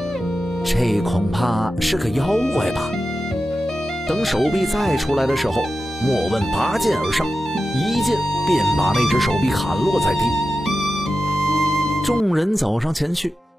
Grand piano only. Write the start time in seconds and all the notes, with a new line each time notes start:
Already playing: A#1 F2 C4 F4
0.20 F2
0.61 F4
0.99 F2
1.40 C4
1.77 D#2
2.17 F4
2.53 A#2
2.93 G3
3.31 D#2
3.70 F4
4.09 C#3
4.47 G#3
4.85 D#2
5.25 G4
5.63 D#3
6.02 G3
6.41 D#2
6.79 G4
7.17 D#3
7.55 G3
7.94 G1
8.34 F4
8.72 D2
9.12 G3
9.49 D2
9.89 F4
10.29 D2
10.67 G3
11.06 G1
11.46 D#4
11.86 G2